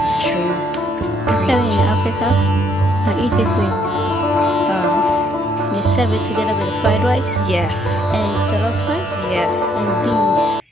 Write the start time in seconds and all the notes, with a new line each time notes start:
Already playing: D2 A2 D3 D4 E4 A4 B4
0.11 tabla te
0.24 E4, tabla tin
0.50 D2 F4, tabla na
0.75 E4, tabla te
0.88 tabla te
1.01 F4, tabla ke
1.05 A2
1.14 tabla te
1.27 A4, tabla na, tabla ge
1.52 B4, tabla ge
1.61 D3
1.78 A4, tabla tin, tabla ge
2.15 D3
2.30 tabla na, tabla ge
2.56 tabla ge
2.70 D2
2.81 tabla tin, tabla ge
3.07 tabla na
3.20 tabla ke
3.25 A2
3.32 F4, tabla na, tabla ge
3.45 E4
3.58 F4
3.71 A4
3.80 D3, tabla te
3.84 F4
3.95 A4, tabla te
4.08 E4, tabla ke
4.21 D4, tabla te
4.33 D3 E4, tabla tin
4.47 F4
4.59 E4
4.72 D4
4.84 E4, tabla na
4.90 D2
4.97 F4
5.09 tabla ke
5.34 E4, tabla tin
5.45 A2
5.59 F4, tabla na
5.84 E4, tabla tin, tabla ge
5.98 D3
6.11 F4
6.35 A4, tabla na
6.52 D3
6.61 B4
6.85 A4, tabla tin, tabla ge
7.06 D2
7.36 tabla na, tabla ge
7.60 A2, tabla ge
7.85 B4, tabla tin, tabla ge
7.98 D5
8.10 E5
8.14 D3
8.23 F5
8.35 D5, tabla na, tabla ge
8.48 E5
8.62 tabla te
8.68 D3
8.72 F5, tabla ge
8.87 tabla na
8.98 E5
9.11 D5, tabla na
9.23 D2 B4
9.36 A4, tabla tin
9.49 F4
9.58 D5, tabla na
9.63 B4
9.75 A2 A4
9.87 F4, tabla na
10.01 D4
10.12 tabla ke
10.30 D3
10.37 E4, tabla tin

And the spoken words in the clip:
True. Especially in Africa, you can eat it with um, they serve it together with the fried rice. Yes. And jollof rice. Yes. And beans.